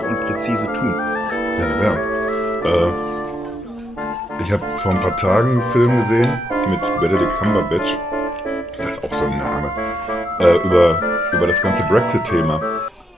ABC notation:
X:1
M:2/4
L:1/16
Q:1/4=93
K:Dm
V:1 name="Flute"
e'4 d'4 | e'4 e4 | f6 z2 | a2 b2 c' e' d' e' |
d'2 c'2 b2 a g | =b2 ^c' d' c'2 b2 | a4 z4 | a2 c'2 ^c'2 d' e' |
^c'2 e'2 f'2 g' a' | a2 b2 ^c'2 e'2 |]
V:2 name="Clarinet"
E4 D4 | E4 G4 | F6 z2 | z4 f4 |
d4 g4 | f4 e4 | d6 z2 | f8 |
e4 d4 | e4 ^c4 |]
V:3 name="Oboe"
^c2 e2 f2 g a | A2 B2 ^c2 e2 | d4 z4 | F2 F2 F2 F2 |
G2 G2 E2 E2 | F2 F2 F2 F2 | F2 F2 E2 E2 | F2 F2 E2 E2 |
E2 E2 D2 D2 | E2 E2 G2 G2 |]
V:4 name="French horn"
A,4 A,4 | B,4 A,4 | A,4 D2 B,2 | A,2 A,2 A,2 A,2 |
B,2 B,2 B,2 B,2 | D2 D2 D2 D2 | D2 D2 ^C2 C2 | A,2 A,2 A,2 A,2 |
A,2 A,2 A,2 A,2 | B,2 B,2 A,2 A,2 |]
V:5 name="Bassoon" clef=bass
G,,4 F,,4 | G,,4 A,,4 | D,6 z2 | D,2 D,2 D,2 D,2 |
G,,2 G,,2 G,,2 G,,2 | ^G,,2 G,,2 G,,2 G,,2 | A,,2 A,,2 A,,2 A,,2 | D,2 D,2 A,,2 A,,2 |
G,,2 G,,2 F,,2 F,,2 | G,,2 G,,2 A,,2 A,,2 |]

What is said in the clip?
und präzise tun. Ja, na ja. Äh, ich habe vor ein paar Tagen einen Film gesehen mit Benedict Cumberbatch. Das ist auch so ein Name. Äh, über, über das ganze Brexit-Thema.